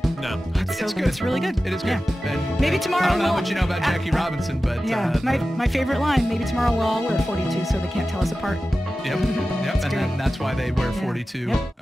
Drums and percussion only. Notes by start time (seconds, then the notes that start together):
0.04 kick, snare, closed hi-hat, tambourine, high conga
0.30 open hi-hat, high conga
0.44 closed hi-hat
0.55 kick, closed hi-hat, muted conga
0.81 open hi-hat, muted conga
0.96 closed hi-hat
1.05 kick, snare, closed hi-hat, tambourine, high conga
1.31 open hi-hat, low conga
1.46 closed hi-hat
1.57 kick, closed hi-hat
1.83 open hi-hat, muted conga
1.97 closed hi-hat
2.08 kick, snare, closed hi-hat, tambourine, high conga
2.34 open hi-hat, high conga
2.48 closed hi-hat
2.59 kick, closed hi-hat, muted conga
2.85 open hi-hat, muted conga
2.99 closed hi-hat
3.10 kick, snare, closed hi-hat, tambourine, high conga
3.36 open hi-hat, low conga
3.50 closed hi-hat
3.61 kick, closed hi-hat
3.87 open hi-hat, low conga
4.01 closed hi-hat
4.13 kick, snare, closed hi-hat, tambourine, high conga
4.38 open hi-hat, high conga
4.52 closed hi-hat
4.63 kick, closed hi-hat, muted conga
4.89 open hi-hat, muted conga
5.04 closed hi-hat
5.14 kick, snare, closed hi-hat, tambourine, high conga
5.40 open hi-hat, low conga
5.55 closed hi-hat
5.66 kick, closed hi-hat
5.92 open hi-hat
6.06 closed hi-hat
6.16 kick, snare, closed hi-hat, tambourine, high conga
6.43 open hi-hat, high conga
6.56 closed hi-hat
6.68 kick, closed hi-hat, muted conga
6.93 open hi-hat, muted conga
7.08 closed hi-hat
7.19 kick, snare, closed hi-hat, tambourine, high conga
7.45 open hi-hat, low conga
7.59 closed hi-hat
7.70 kick, closed hi-hat
7.97 open hi-hat
8.10 closed hi-hat
8.22 kick, snare, closed hi-hat, tambourine, high conga
8.48 open hi-hat, high conga
8.61 closed hi-hat
8.73 kick, closed hi-hat, muted conga
8.99 open hi-hat, muted conga
9.13 closed hi-hat
9.23 kick, snare, closed hi-hat, tambourine, high conga
9.49 open hi-hat, low conga
9.64 closed hi-hat
9.75 kick, closed hi-hat
10.01 open hi-hat, muted conga
10.15 closed hi-hat
10.26 kick, snare, closed hi-hat, tambourine, high conga
10.52 open hi-hat, high conga
10.66 closed hi-hat
10.77 kick, snare, crash
11.54 kick, snare